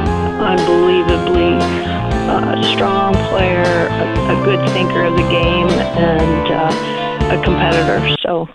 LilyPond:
<<
  \new Staff \with { instrumentName = "Harmonium" } { \time 4/4 \key d \dorian \tempo 4 = 118 << { <f' aes' aes''>1 | <e' a' a''>1 | g''1 | <f' a' a''>1 | } \\ { c''1~ | c''1 | d''1~ | d''1 | } >> }
  \new Staff \with { instrumentName = "Transistor combo organ" } { \time 4/4 \key d \dorian aes'2 f'4. r8 | g'2 a'2 | c''8 d''8 c''2 r4 | b'2 a'8 a'8 f'8 a'8 | }
  \new Staff \with { instrumentName = "Clean electric guitar" } { \time 4/4 \key d \dorian f,4 aes8 f'8 aes8 c'8 f'8 aes8 | a,4 a8 e'8 a8 c'8 e'8 a8 | c4 g8 e'8 g8 d'8 e'8 g8 | d4 a8 f'8 a8 d'8 f'8 a8 | }
  \new Staff \with { instrumentName = "Picked electric bass" } { \clef bass \time 4/4 \key d \dorian f,8 r4. f,16 r16 f,4 f,16 bes,,16 | a,,8 r4. a,,16 r16 a,,4 a,,16 a,16 | c,8 r4. c,16 r16 c,4 c,16 c,16 | d,8 r4. d,16 r16 d,4 d,16 d16 | }
  \new DrumStaff \with { instrumentName = "Drums" } \drummode { \time 4/4 <hho bd>4 <hho sn>4 <hho bd>8 bd8 <hho sn>4 | <hho bd>4 <hho sn>4 <hho bd>8 bd8 <hho sn>4 | <hho bd>4 <hho sn>4 <hho bd>8 bd8 <hho sn>4 | <hho bd>4 <hho sn>4 <hho bd>8 bd8 <hho sn>4 | }
>>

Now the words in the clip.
unbelievably a strong player, a, a, good thinker of the game, and uh, a competitor. So